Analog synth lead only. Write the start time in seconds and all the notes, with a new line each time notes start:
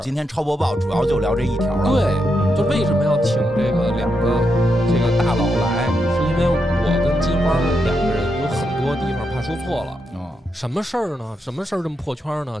0.60 A#4
1.59 D#5
2.58 D5
3.25 C5
3.90 A#4
5.55 A#4
5.87 C5
6.54 D5
7.20 D#5
7.85 F5
8.52 G5